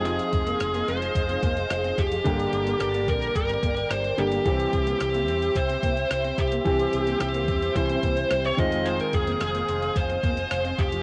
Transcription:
Already playing: F1 F3 C4 D#4 G#4 D#5 F5 C6
0.05 F4 G#4, closed hi-hat
0.19 closed hi-hat
0.33 F1, muted clean electric guitar stroke, kick, closed hi-hat
0.47 A#3, closed hi-hat
0.60 F1, muted clean electric guitar stroke, cross-stick, closed hi-hat
0.74 A#3, closed hi-hat
0.88 F1 C4 C5, closed hi-hat
1.02 closed hi-hat
1.15 F1, muted clean electric guitar stroke, kick, closed hi-hat
1.29 C4, closed hi-hat
1.43 F1 A#3, kick, closed hi-hat
1.57 closed hi-hat
1.70 F1 C5, cross-stick, closed hi-hat
1.84 C4, closed hi-hat
1.98 F1 G4, muted clean electric guitar stroke, kick, closed hi-hat
2.12 F3, closed hi-hat
2.24 G1 D3 G3 A#3 G4 A#4 D5 G5 D6, kick, closed hi-hat
2.40 closed hi-hat
2.53 G1, muted clean electric guitar stroke, closed hi-hat
2.67 A#3, closed hi-hat
2.80 G1 G4, muted clean electric guitar stroke, cross-stick, closed hi-hat
2.94 A#3, closed hi-hat
3.08 A#1 C4 A#4, kick, closed hi-hat
3.22 closed hi-hat
3.35 G1 A#4, muted clean electric guitar stroke, kick, closed hi-hat
3.49 C4, closed hi-hat
3.63 G1 A#3, kick, closed hi-hat
3.77 closed hi-hat
3.90 G1 G3 C5, cross-stick, closed hi-hat
4.04 muted clean electric guitar stroke, closed hi-hat
4.17 G1 D3 G3 A#3 G4, closed hi-hat
4.32 A#3, closed hi-hat
4.44 C2 E3 G3 C4 G4 C5 E5 E6, kick, closed hi-hat
4.60 closed hi-hat
4.73 C2, muted clean electric guitar stroke, kick, closed hi-hat
4.87 A#3, closed hi-hat
5.00 C2 G4, muted clean electric guitar stroke, cross-stick, closed hi-hat
5.14 A#3, closed hi-hat
5.28 E2 C4, closed hi-hat
5.42 closed hi-hat
5.55 C2 C5, muted clean electric guitar stroke, kick, closed hi-hat
5.69 C4, closed hi-hat
5.83 C2 A#3, kick, closed hi-hat
5.97 closed hi-hat
6.11 C2 C5, cross-stick, closed hi-hat
6.24 C4, closed hi-hat
6.38 C2 G4, muted clean electric guitar stroke, kick, closed hi-hat
6.52 A#3, closed hi-hat
6.65 C2 E3 G3 C4 G4, kick, closed hi-hat
6.80 closed hi-hat
6.93 C2, muted clean electric guitar stroke, closed hi-hat
7.07 A#3, closed hi-hat
7.20 C2 G4, muted clean electric guitar stroke, cross-stick, closed hi-hat
7.34 A#3, closed hi-hat
7.48 E2 C4, kick, closed hi-hat
7.62 closed hi-hat
7.75 C2 E3 G3 C4 E4 C5, muted clean electric guitar stroke, kick, closed hi-hat
7.90 C4, closed hi-hat
8.03 C2 A#3, kick, closed hi-hat
8.17 closed hi-hat
8.31 C2 G3 C5, cross-stick, closed hi-hat
8.45 C#5, muted clean electric guitar stroke, closed hi-hat
8.57 F1 D#3 G#3 C4 F4 D#5 F5 G#5 D#6, kick, closed hi-hat
8.72 G#3, closed hi-hat
8.86 F4 C5, closed hi-hat
9.00 A#4, closed hi-hat
9.13 F1 G#4, muted clean electric guitar stroke, kick, closed hi-hat
9.27 A#3, closed hi-hat
9.41 F1 G#4, muted clean electric guitar stroke, cross-stick, closed hi-hat
9.55 A#3, closed hi-hat
9.69 F1 C4, closed hi-hat
9.82 closed hi-hat
9.96 F1 C5, muted clean electric guitar stroke, kick, closed hi-hat
10.10 C4, closed hi-hat
10.23 F1 A#3, kick, closed hi-hat
10.37 closed hi-hat
10.51 F1 C5, cross-stick, closed hi-hat
10.65 C4, closed hi-hat
10.78 F1 G4, muted clean electric guitar stroke, kick, closed hi-hat
10.92 F3, closed hi-hat

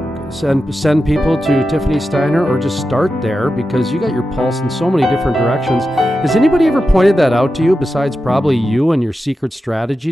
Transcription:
Already playing: E1 E2 G3 B3 E4 G4 B4 E5
0.48 G2
0.82 D3
1.16 B3 G4 D5
1.45 D4 G4 E5
1.80 G3
2.13 D3 F#4 D5
2.46 G2 D4 B4
2.78 D3
3.10 B3
3.43 G3
3.73 B3
4.07 D3
4.38 C3
4.69 G3
5.02 E4 C5 F#5
5.34 C3 G4 E5
5.67 E4 C5 G5
5.97 G3 A4 F#5
6.28 D3 G4 E5
6.65 B3 F#4 D5
6.96 D3 D5
7.01 G4
7.30 B3
7.61 D3
7.95 A3
8.28 G2
8.64 D3

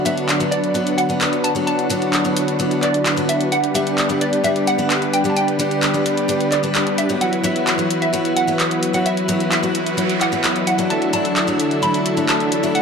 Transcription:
Already playing: D3 F#3 B3 D4 F#4 B4
0.05 F#3 B3 D4 F#4 E5, closed hi-hat
0.17 closed hi-hat
0.29 clap, closed hi-hat
0.40 F#3 B3 D4 F#4, closed hi-hat
0.51 D5, closed hi-hat
0.64 closed hi-hat
0.74 F#3 B3 D4 F#4, closed hi-hat
0.87 closed hi-hat
0.98 F#5, closed hi-hat
1.09 F#3 B3 D4 B4, closed hi-hat
1.21 clap, closed hi-hat
1.33 closed hi-hat
1.44 A5, closed hi-hat
1.55 F#3 B3 D4 F#4, closed hi-hat
1.67 E4 A5, closed hi-hat
1.79 closed hi-hat
1.89 F#3 B3 D4 F#4, closed hi-hat
2.02 closed hi-hat
2.13 clap, closed hi-hat
2.24 F#3 B3 D4 F#4, closed hi-hat
2.37 closed hi-hat
2.48 closed hi-hat
2.59 F#3 B3 D4 F#4, closed hi-hat
2.71 closed hi-hat
2.83 D5, clap, closed hi-hat
2.94 closed hi-hat
3.06 clap, closed hi-hat
3.16 F#3 B3 D4 F#4, closed hi-hat
3.29 E5, closed hi-hat
3.41 closed hi-hat
3.52 G3 D4 G4 B4 F#5, closed hi-hat
3.64 closed hi-hat
3.74 G3 B3 D4 G4 E5, closed hi-hat
3.87 closed hi-hat
3.98 clap, closed hi-hat
4.09 G3 B3 D4 G4, closed hi-hat
4.21 D5, closed hi-hat
4.33 closed hi-hat
4.44 G3 B3 D4 G4 E5, closed hi-hat
4.56 closed hi-hat
4.67 F#5, closed hi-hat
4.78 G3 B3 D4 B4, closed hi-hat
4.90 clap, closed hi-hat
5.02 closed hi-hat
5.14 G5, closed hi-hat
5.24 G3 B3 D4 G4, closed hi-hat
5.30 A5
5.37 G5, closed hi-hat
5.48 closed hi-hat
5.59 G3 B3 D4 G4, closed hi-hat
5.71 closed hi-hat
5.83 clap, closed hi-hat
5.94 G3 B3 D4 G4, closed hi-hat
6.06 closed hi-hat
6.17 closed hi-hat
6.28 G3 B3 D4 G4, closed hi-hat
6.41 closed hi-hat
6.52 D5, clap, closed hi-hat
6.63 G3 B3 D4 B4, closed hi-hat
6.75 clap, closed hi-hat
6.87 closed hi-hat
6.98 E5, closed hi-hat
7.09 F#3 B3 E4 F#4, closed hi-hat
7.21 E3 F#3 E4 F#4 B4 F#5, closed hi-hat
7.33 closed hi-hat
7.43 F#3 B3 E4 F#4 E5, closed hi-hat
7.56 closed hi-hat
7.67 clap, closed hi-hat
7.78 F#3 B3 E4 F#4, closed hi-hat
7.90 closed hi-hat
8.02 E5, closed hi-hat
8.13 F#3 B3 E4 F#4, closed hi-hat
8.25 closed hi-hat
8.37 F#5, closed hi-hat
8.47 F#3 B3 E4 B4, closed hi-hat
8.60 clap, closed hi-hat
8.71 closed hi-hat
8.83 closed hi-hat
8.93 F#3 B3 E4 F#4 F#5, closed hi-hat
9.06 E4 E5, closed hi-hat, noise sweep
9.17 closed hi-hat
9.28 F#3 B3 E4 F#4, closed hi-hat
9.40 closed hi-hat
9.52 E5, clap, closed hi-hat
9.63 F#3 B3 E4 F#4, closed hi-hat
9.75 closed hi-hat
9.86 closed hi-hat
9.97 F#3 B3 E4 F#4, closed hi-hat
10.10 closed hi-hat
10.21 F#5, clap, closed hi-hat
10.32 F#3 B3 E4 B4, closed hi-hat
10.44 clap, closed hi-hat
10.56 closed hi-hat
10.67 F#5, closed hi-hat
10.78 F#3 A3 D4 E4, closed hi-hat
10.90 D3 A3 D4 E4 F#4 A4 E5 A5, closed hi-hat
11.02 closed hi-hat
11.13 F#3 A3 D4 E4 A5, closed hi-hat
11.25 closed hi-hat
11.36 clap, closed hi-hat
11.47 F#3 A3 D4 E4, closed hi-hat
11.60 closed hi-hat
11.71 closed hi-hat
11.82 F#3 A3 D4 E4 B5, closed hi-hat
11.94 closed hi-hat
12.06 closed hi-hat
12.17 F#3 A3 D4 A4, closed hi-hat
12.29 A5, clap, closed hi-hat
12.40 closed hi-hat
12.52 closed hi-hat
12.63 F#3 A3 D4 E4, closed hi-hat
12.75 F#5, closed hi-hat

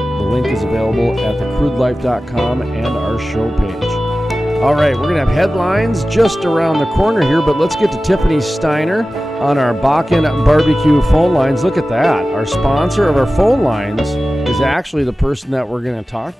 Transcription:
Already playing: D2 B2 G3 B3 D4 G4 B4
0.19 B4
0.43 G3 A#3 B3 D4 E4 A4 B4
0.50 B3
0.68 G4
0.91 B1 D4 G4
1.15 G4 B4
1.39 G3 B3 D4 E4
1.64 B4
1.88 C#2 G4
2.12 B4
2.36 D2 D3 A3 D4 E4 F#4 B4 F#5 A5 E6
2.61 F#4
2.84 A3 D4 E4 F#4 C#5
3.09 F#4
3.33 A3 D4 E4 F#4
3.58 E4
3.82 A1 F#4 B4
4.07 E4
4.30 D3 A3 D4 E4 F#4 A4
4.55 F#4
4.78 F#1 D4 C#5
5.04 F#4 D5
5.26 A3 D4 E4 F#4
5.52 E4
5.75 A1 A2 A3 C#4 E4 A4 C#5 E5 E6
6.00 A4
6.24 A2 G4 A4
6.49 E4
6.72 A3 C#4 E4 G4 A4
6.98 E4
7.20 A3 C#4 E4 A4 B4
7.46 A4
7.70 E4 A4
7.95 A4
8.17 A2 A3 C#4 E4 A4 B4
8.42 E4
8.67 C#4
8.91 E4
9.14 A3 C#4 E4 A4
9.40 A4
9.64 E4
9.88 A4
10.11 A1 A2 A3 D4 E4 A4 C#5 E5 A5 E6
10.59 E4 B4
11.09 A3 D4 E4 A4
11.57 E4
12.04 A3 D4 E4 G4 A4
12.52 A1 A3 D4 E4 F#4 C#5
12.77 D5
13.01 A3 D4 E4 A4
13.51 D4
13.97 D2 D3 A3 D4 F#4 A4 C#5 F#5
14.46 F#4 B4

